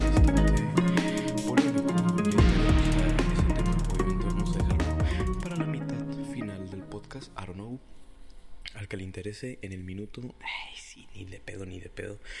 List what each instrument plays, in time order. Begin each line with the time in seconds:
Already playing: 808-style bass G#1, ambient pad B2 G#3 D#4, synth keys D#3 G#3 B3 G#4 B4, clean electric guitar D#4 D#5
0.07 closed hi-hat
0.17 808-style bass G#1, kick, closed hi-hat
0.27 clean electric guitar C#4 C#5, closed hi-hat
0.36 synth keys D#3 G#3 B3 G#4 B4, clean electric guitar D#4 D#5, closed hi-hat
0.48 closed hi-hat
0.57 closed hi-hat
0.75 ambient pad C#3 F4, synth keys F3 G#3 C#4, clean electric guitar F3 F4, closed hi-hat
0.79 synth keys G#4 C#5
0.88 closed hi-hat
0.97 clean electric guitar D#4 D#5, finger snap, snare, closed hi-hat
1.08 closed hi-hat
1.17 closed hi-hat
1.28 closed hi-hat
1.38 closed hi-hat, open hi-hat
1.48 closed hi-hat
1.57 clean electric guitar C#4 C#5, finger snap, snare, closed hi-hat
1.68 closed hi-hat
1.78 closed hi-hat
1.89 clean electric guitar F3 F4, closed hi-hat
1.98 closed hi-hat
2.09 closed hi-hat
2.18 clean electric guitar G#3 G#4, closed hi-hat
2.25 closed hi-hat
2.32 synth keys D#3, closed hi-hat
2.38 808-style bass D#1, ambient pad D#3 A#3 D#4, clean electric guitar F3 F4, synth keys A#3 D#4 A#4, kick, closed hi-hat, downlifter
2.49 closed hi-hat
2.59 clean electric guitar D#4 D#5
2.69 808-style bass D#1, kick, closed hi-hat
2.79 closed hi-hat
2.85 closed hi-hat
2.92 closed hi-hat
2.99 closed hi-hat
3.09 closed hi-hat
3.19 clean electric guitar F3 F4, finger snap, snare, closed hi-hat
3.29 closed hi-hat
3.39 808-style bass D#1, kick, closed hi-hat
3.49 clean electric guitar D#4 D#5, closed hi-hat
3.59 clean electric guitar F3 F4, closed hi-hat
3.66 closed hi-hat
3.72 closed hi-hat
3.79 closed hi-hat
3.85 closed hi-hat
3.90 closed hi-hat
3.95 closed hi-hat
3.99 clean electric guitar F#3 F#4, closed hi-hat
4.10 closed hi-hat
4.20 clean electric guitar F3 F4
4.30 closed hi-hat
4.40 closed hi-hat
4.46 closed hi-hat
4.53 closed hi-hat
4.60 808-style bass D#1, kick, closed hi-hat
4.70 808-style bass D#2, kick, closed hi-hat
4.80 clean electric guitar D#4 D#5, finger snap, snare, closed hi-hat
4.90 closed hi-hat
5.00 808-style bass D#2, kick, closed hi-hat
5.11 clean electric guitar F3 F4, closed hi-hat
5.20 808-style bass D#1, clean electric guitar F#3 F#4, kick, closed hi-hat
5.27 closed hi-hat
5.33 closed hi-hat
5.40 closed hi-hat
5.46 closed hi-hat
5.51 closed hi-hat
5.56 synth keys D#3 G#3 B3, closed hi-hat
5.60 ambient pad B2 G#3 D#4, clean electric guitar D#4 D#5, synth keys G#4 B4
5.80 clean electric guitar C#4 C#5
6.41 clean electric guitar D#4 D#5
6.72 clean electric guitar C#4 C#5
6.80 synth keys D#3 G#3 B3 G#4 B4, clean electric guitar D#4 D#5
7.19 ambient pad C#3 G#3 F4, synth keys F3 G#3 C#4, clean electric guitar F3 F4
7.24 synth keys G#4 C#5
7.41 clean electric guitar D#4 D#5
8.01 clean electric guitar C#4 C#5
8.33 clean electric guitar F3 F4
8.62 clean electric guitar G#3 G#4